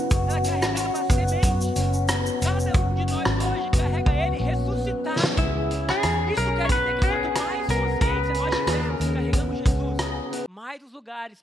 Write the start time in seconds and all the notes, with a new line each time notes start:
Already playing: F#2 B3 C#4 E4 F#4
0.11 F#1 F#4, kick, closed hi-hat, shaker
0.30 shaker
0.44 C#4, closed hi-hat, shaker
0.62 G#1, cross-stick, shaker
0.77 F#4, closed hi-hat, shaker
0.95 shaker
1.10 F#1 B3, kick, closed hi-hat, shaker
1.28 shaker
1.43 F#2 F#4, kick, closed hi-hat, shaker
1.61 shaker
1.76 F#1 C#4, closed hi-hat, shaker
1.93 shaker
2.08 B3, cross-stick, closed hi-hat, shaker
2.26 shaker
2.42 F1 C#4, closed hi-hat, shaker
2.60 shaker
2.74 F#1 F#2 F#4, kick, closed hi-hat
3.07 C#4, closed hi-hat
3.25 G#1, cross-stick
3.40 F#4, closed hi-hat
3.73 F#1 B3, kick, closed hi-hat
4.06 C#2 F#4, kick
4.39 A#1 C#4
4.71 B3
5.04 C#4
5.23 snare
5.37 C#2 E4 G#4, kick, closed hi-hat
5.70 C#4, closed hi-hat
5.89 G#4, cross-stick
6.03 E2 G#4, cross-stick, closed hi-hat
6.36 B1 C#4 A#4, closed hi-hat
6.65 C#5
6.69 B3 B4, kick, closed hi-hat
7.02 C#4 G#4, kick, closed hi-hat
7.35 G#4, cross-stick, closed hi-hat
7.68 C2 B3 A#4, closed hi-hat
8.01 C#2 C#3 G#4 B4, kick, closed hi-hat
8.34 C#4, closed hi-hat
8.52 cross-stick
8.67 D#2 G#4, cross-stick, closed hi-hat
8.85 A#4
9.00 D#2 C#4, closed hi-hat
9.33 B3, kick, closed hi-hat
9.66 C#2 C#4, kick, closed hi-hat
9.99 G#4, cross-stick, closed hi-hat
10.31 B3, closed hi-hat